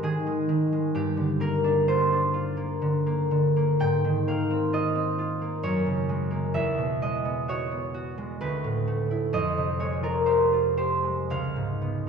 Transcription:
0.00 0.99 G#2 soft
0.00 0.48 D#3 soft
0.00 0.26 G#3 soft
0.00 0.99 C4 soft
0.00 0.94 G4 soft
0.00 0.99 G#4 medium
0.00 0.69 A#4 medium
0.00 1.00 C5 medium
0.00 0.99 D#5 medium
0.27 0.71 G#3 soft
0.49 0.98 D#3 soft
0.73 0.99 G#3 soft
0.95 3.83 G2 medium
0.95 3.83 G4 medium
1.17 2.81 D3 soft
1.40 2.56 A#3 soft
1.40 5.31 A#4 medium
1.64 2.11 D4 soft
1.88 2.33 F4 soft
1.88 5.67 C5 medium
2.12 3.84 D4 soft
2.34 4.72 F4 soft
2.57 3.05 A#3 soft
2.82 3.30 D3 soft
3.06 3.55 A#3 soft
3.31 3.84 D3 soft
3.56 4.26 A#3 soft
3.80 5.67 G#2 medium
3.80 4.58 G5 medium
4.05 5.67 D#3 soft
4.28 5.40 A#3 soft
4.28 5.67 F5 medium
4.51 4.94 C4 soft
4.73 5.17 F4 soft
4.73 6.58 D#5 medium
4.95 5.67 C4 soft
5.18 5.67 F4 soft
5.42 6.29 A#3 soft
5.63 6.57 F#2 soft
5.63 7.48 C#5 medium
5.87 6.58 C#3 soft
6.09 7.01 G#3 soft
6.31 6.57 A#3 soft
6.54 8.44 E2 medium
6.54 9.36 E5 medium
6.78 8.44 B2 soft
7.02 8.17 G#3 soft
7.02 7.81 D#5 medium
7.25 7.70 B3 soft
7.48 7.93 F#4 soft
7.48 8.45 C#5 medium
7.72 9.36 B3 soft
7.94 9.36 F#4 soft
8.18 8.44 G#3 soft
8.41 9.36 D2 soft
8.41 9.36 B4 medium
8.64 9.36 A2 soft
8.87 9.36 A3 soft
9.11 9.36 E4 soft
9.33 11.34 F2 medium
9.33 12.08 D#5 medium
9.57 11.35 C3 soft
9.79 11.03 G#3 soft
9.79 10.19 C#5 medium
10.03 10.52 F4 soft
10.03 10.44 A#4 medium
10.26 10.76 G4 soft
10.26 10.76 C5 medium
10.53 12.08 F4 soft
10.77 11.34 G4 soft
10.77 11.34 C5 medium
11.04 12.08 G#3 soft
11.30 12.08 C#2 soft
11.30 12.08 F5 medium
11.56 12.08 G#2 soft
11.82 12.08 B3 soft

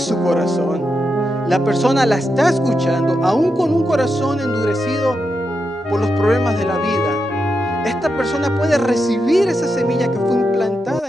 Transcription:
0.06 0.80 F3 loud
0.06 0.43 G#3 medium
0.06 0.62 C4 medium
0.42 0.77 G3 medium
0.78 1.52 C3 medium
0.78 1.13 F3 medium
0.78 1.49 G#4 medium
1.14 1.51 G#3 medium
1.49 2.21 C#3 loud
1.49 1.85 F3 medium
1.49 1.96 F4 medium
1.86 2.21 F3 medium
2.22 3.28 C3 medium
2.22 2.60 G3 medium
2.22 3.63 E4 medium
2.59 2.94 F3 medium
2.95 3.30 E3 medium
3.30 3.68 A#2 medium
3.30 3.68 C3 medium
3.66 4.40 G#2 medium
3.66 4.02 F3 medium
3.66 4.38 F4 medium
4.03 4.39 C#3 medium
4.39 5.09 G#2 medium
4.39 5.08 C5 medium
4.39 4.73 F5 medium
4.77 5.12 D#5 medium
5.11 5.68 F2 medium
5.11 5.46 A#4 medium
5.11 5.84 F5 medium
5.47 5.83 G#4 medium
5.84 6.56 G2 medium
5.84 6.56 G4 medium
5.84 5.94 D#5 medium
5.92 6.01 C#5 soft
5.99 6.57 D#5 medium
6.57 6.95 F2 medium
6.57 7.28 G#4 medium
6.57 7.31 C#5 medium
6.93 7.29 G#2 medium
7.28 7.65 G2 medium
7.28 7.99 F4 medium
7.28 8.01 G#4 medium
7.66 8.01 F2 medium
8.01 8.39 D#2 medium
8.01 8.75 G4 medium
8.01 8.72 A#4 medium
8.37 8.72 G2 medium
8.72 9.43 A#2 medium
8.72 9.41 A#3 medium
8.72 9.44 F4 medium
9.44 9.82 A#2 medium
9.44 10.17 F3 medium
9.44 10.15 A#4 medium
9.80 10.15 C3 medium
10.15 10.61 A#2 medium
10.15 10.86 G3 medium
10.15 10.61 G4 medium
10.86 10.99 C3 medium
10.86 10.99 E3 medium
10.86 10.99 C5 medium

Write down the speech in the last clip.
su corazón, la persona la está escuchando, aún con un corazón endurecido por los problemas de la vida. Esta persona puede recibir esa semilla que fue implantada